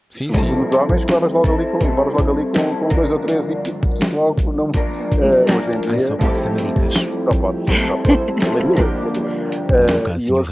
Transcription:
0.34 1.48 F3 medium
0.34 1.47 G3 medium
0.34 1.45 C4 medium
0.34 1.44 E4 medium
0.34 1.42 A4 medium
0.34 kick loud
0.34 closed hi-hat medium
0.72 closed hi-hat medium
0.89 kick medium
1.08 snare medium
1.08 closed hi-hat medium
1.44 1.81 C4 soft
1.44 1.82 E4 soft
1.44 1.81 A4 soft
1.44 kick medium
1.44 closed hi-hat medium
1.80 2.54 G3 soft
1.80 2.54 C4 medium
1.80 2.55 E4 medium
1.80 kick medium
1.80 closed hi-hat medium
1.85 2.56 A4 medium
2.18 kick medium
2.18 closed hi-hat medium
2.54 2.91 G3 soft
2.54 2.91 C4 medium
2.54 2.91 E4 medium
2.54 2.90 A4 medium
2.54 snare medium
2.54 closed hi-hat medium
2.90 4.74 F3 medium
2.90 4.75 A#3 medium
2.90 4.75 D4 medium
2.90 4.74 A#4 medium
2.90 kick medium
2.90 closed hi-hat medium
2.95 4.77 G2 medium
2.95 4.77 D3 medium
3.28 closed hi-hat medium
3.65 closed hi-hat medium
3.83 kick medium
4.01 snare loud
4.01 closed hi-hat medium
4.37 kick medium
4.37 closed hi-hat medium
4.74 5.46 F3 medium
4.74 5.47 A#3 medium
4.74 5.49 D4 medium
4.74 5.49 A#4 medium
4.74 kick medium
4.74 closed hi-hat medium
5.12 kick medium
5.12 closed hi-hat medium
5.47 6.19 F3 medium
5.47 6.22 A#3 medium
5.47 6.22 D4 medium
5.47 6.22 A#4 medium
5.47 snare medium
5.47 closed hi-hat medium
5.83 closed hi-hat medium
6.19 8.72 F3 medium
6.19 7.70 F3 medium
6.19 7.66 G3 medium
6.19 8.73 A3 medium
6.19 7.66 C4 medium
6.19 8.01 E4 medium
6.19 kick loud
6.19 closed hi-hat medium
6.23 7.67 E4 medium
6.23 8.02 G4 medium
6.23 7.69 A4 medium
6.58 closed hi-hat medium
6.76 kick medium
6.95 snare loud
6.95 closed hi-hat medium
7.31 kick medium
7.31 closed hi-hat medium
7.67 8.40 G3 medium
7.67 8.41 C4 medium
7.67 8.41 E4 medium
7.67 8.42 A4 medium
7.67 kick medium
7.67 closed hi-hat medium
8.05 8.40 A4 soft
8.05 8.39 C5 medium
8.05 kick medium
8.05 closed hi-hat medium
8.40 8.77 G3 medium
8.40 8.78 C4 medium
8.40 8.77 E4 medium
8.40 8.59 F4 medium
8.40 8.59 A4 medium
8.40 snare medium
8.40 closed hi-hat medium
8.45 8.76 A4 medium
8.59 8.94 C4 soft
8.59 8.94 E4 medium
8.76 10.12 F3 medium
8.76 10.12 A#3 medium
8.76 10.12 D4 medium
8.76 10.12 A#4 medium
8.76 kick medium
8.76 closed hi-hat medium
8.80 10.12 G2 medium
8.80 10.12 D3 medium
8.80 10.12 F3 medium
8.80 10.12 D4 medium
8.80 10.12 G4 medium
9.15 closed hi-hat medium
9.52 closed hi-hat medium
9.69 kick medium
9.88 snare loud
9.88 closed hi-hat medium

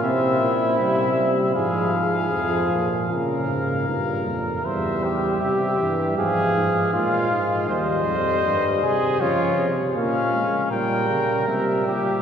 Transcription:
0.03 0.40 C3 medium
0.03 0.77 C4 loud
0.03 1.52 E4 medium
0.03 0.77 E5 medium
0.40 0.78 A#2 medium
0.78 1.53 C3 medium
0.78 1.16 G3 medium
0.78 1.53 E5 medium
1.16 1.54 G3 medium
1.55 2.30 G#2 medium
1.55 2.30 F3 medium
1.55 1.93 G#4 medium
1.55 3.07 F5 medium
1.93 2.93 G#4 medium
2.32 2.72 F2 medium
2.32 3.08 F3 medium
2.70 3.09 A#2 medium
3.10 3.50 A#2 medium
3.10 3.84 C#3 medium
3.10 3.84 A#4 medium
3.10 4.47 F5 medium
3.49 3.90 G#2 medium
3.88 4.28 G2 medium
3.88 4.48 A#2 medium
3.88 4.67 A#4 medium
4.26 4.64 F2 medium
4.64 5.40 E2 medium
4.64 5.81 G3 medium
4.64 5.06 C5 medium
4.64 5.39 E5 medium
5.04 6.18 G4 medium
5.41 5.79 C3 medium
5.41 6.16 E5 medium
5.79 6.17 G2 medium
5.79 6.17 E3 medium
6.17 6.55 G#2 medium
6.17 6.92 F3 medium
6.17 6.92 G#4 medium
6.17 6.92 F5 medium
6.56 6.93 G#2 medium
6.93 7.30 A#2 medium
6.93 7.68 G#3 medium
6.93 7.68 F4 medium
6.93 7.68 F5 medium
7.31 7.68 G#2 medium
7.69 8.06 D#2 medium
7.69 9.17 G3 medium
7.69 8.66 C5 medium
7.69 9.18 D#5 medium
8.06 8.44 F2 medium
8.45 8.84 G2 medium
8.82 9.22 C3 medium
8.82 9.22 G#4 medium
9.21 9.57 C#3 medium
9.21 9.69 F3 medium
9.21 9.70 F4 medium
9.21 9.69 C#5 medium
9.58 9.97 C3 medium
9.96 10.45 A#2 medium
9.96 10.31 A#3 medium
9.96 10.67 C#4 medium
9.96 10.68 F5 medium
10.34 10.71 G#3 medium
10.71 11.07 A#2 medium
10.71 11.47 G3 medium
10.71 11.85 A#4 medium
10.71 11.47 G5 medium
11.09 11.47 C#3 medium
11.48 11.86 C3 medium
11.48 12.22 G3 medium
11.48 12.22 E5 medium
11.87 12.22 A#2 medium
11.87 12.22 G4 medium

